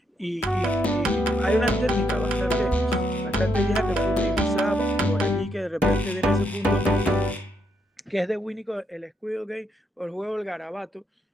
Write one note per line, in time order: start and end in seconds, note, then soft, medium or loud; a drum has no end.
0.43 1.02 G1 medium
0.43 0.67 F#4 loud
0.43 high bongo medium
0.43 high conga soft
0.43 high timbale medium
0.43 long guiro medium
0.63 0.98 B3 medium
0.63 0.87 E4 medium
0.63 0.98 B4 medium
0.63 0.98 D5 medium
0.63 high conga soft
0.63 high timbale medium
0.84 1.09 D4 medium
0.84 high bongo medium
0.84 high conga medium
0.84 short guiro medium
1.05 1.64 D2 medium
1.05 1.40 G3 medium
1.05 1.49 B3 loud
1.05 1.40 G4 medium
1.05 1.40 G5 medium
1.05 high conga medium
1.05 high timbale medium
1.05 short guiro medium
1.26 high bongo medium
1.26 high conga soft
1.26 high timbale medium
1.26 long guiro medium
1.47 1.89 A3 medium
1.47 1.81 B3 medium
1.47 1.81 B4 medium
1.47 1.82 D5 medium
1.47 high conga soft
1.68 2.66 A1 medium
1.68 high bongo medium
1.68 low bongo medium
1.68 high conga medium
1.68 high timbale medium
1.68 low timbale medium
1.68 short guiro medium
1.88 2.06 G3 medium
1.88 3.51 B3 loud
1.88 2.06 G4 medium
1.88 2.06 G5 medium
1.88 high conga medium
1.88 high timbale medium
1.88 short guiro medium
2.09 2.44 G3 medium
2.09 2.44 G4 medium
2.09 2.44 G5 medium
2.09 high bongo medium
2.09 high conga soft
2.09 high timbale medium
2.09 long guiro medium
2.30 high bongo soft
2.30 high conga soft
2.30 high timbale medium
2.50 2.85 C3 medium
2.50 2.85 B4 medium
2.50 2.85 E5 medium
2.50 high bongo medium
2.50 high conga medium
2.50 high timbale medium
2.50 short guiro medium
2.71 3.30 D2 medium
2.71 high bongo soft
2.71 short guiro medium
2.92 3.26 F#3 medium
2.92 3.27 F#4 medium
2.92 3.27 F#5 medium
2.92 high bongo medium
2.92 high timbale medium
2.92 long guiro medium
3.14 high conga soft
3.33 4.32 G1 medium
3.33 3.51 A3 medium
3.33 3.52 A4 medium
3.33 3.52 C5 medium
3.33 high bongo medium
3.33 low bongo medium
3.33 high conga medium
3.33 high timbale medium
3.33 short guiro medium
3.54 3.89 G3 medium
3.54 3.89 G4 medium
3.54 3.89 G5 medium
3.54 high bongo soft
3.54 high conga medium
3.54 short guiro medium
3.75 3.97 F#4 medium
3.75 high bongo medium
3.75 high timbale medium
3.75 long guiro medium
3.96 4.30 B3 medium
3.96 4.39 E4 loud
3.96 4.30 B4 medium
3.96 4.30 D5 medium
3.96 high conga soft
3.96 high timbale medium
4.16 high bongo medium
4.16 high conga medium
4.16 short guiro medium
4.37 4.96 D2 medium
4.37 4.72 G3 medium
4.37 5.41 D4 medium
4.37 4.72 G4 medium
4.37 4.72 G5 medium
4.37 high conga medium
4.37 high timbale medium
4.37 short guiro medium
4.57 high bongo medium
4.57 high conga soft
4.57 high timbale medium
4.57 long guiro medium
4.78 5.13 B3 medium
4.78 5.13 B4 medium
4.78 5.14 D5 medium
4.78 high conga soft
4.99 5.38 G1 medium
4.99 high bongo medium
4.99 low bongo medium
4.99 high conga medium
4.99 high timbale medium
4.99 short guiro medium
5.20 5.38 G3 medium
5.20 5.38 G4 medium
5.20 5.38 G5 medium
5.20 high conga medium
5.20 high timbale medium
5.20 short guiro medium
5.82 5.98 G1 medium
5.82 5.93 D4 medium
5.82 5.96 F#4 medium
5.82 5.96 G4 medium
5.82 5.96 B4 medium
5.82 low bongo medium
5.82 high conga medium
5.82 high timbale medium
5.82 long guiro medium
6.23 6.39 G1 medium
6.23 6.34 D4 medium
6.23 6.37 F#4 medium
6.23 6.37 G4 medium
6.23 6.37 B4 medium
6.23 low bongo medium
6.23 high conga loud
6.23 high timbale loud
6.23 long guiro medium
6.65 6.81 G1 medium
6.65 6.76 D4 medium
6.65 6.78 F#4 medium
6.65 6.78 G4 medium
6.65 6.78 B4 medium
6.65 low bongo loud
6.65 high conga medium
6.65 high timbale loud
6.65 long guiro medium
6.85 7.02 G1 medium
6.85 6.96 D4 medium
6.85 6.99 F#4 medium
6.85 6.99 G4 medium
6.85 6.99 B4 medium
6.85 low bongo medium
6.85 high conga medium
6.85 high timbale medium
6.85 long guiro medium
7.05 7.26 G1 medium
7.05 7.25 G3 medium
7.05 7.26 D4 medium
7.05 7.26 F#4 medium
7.05 7.26 G4 medium
7.05 7.26 B4 medium
7.05 7.26 D5 medium
7.05 low bongo medium
7.05 low conga medium
7.05 low timbale medium
7.05 long guiro medium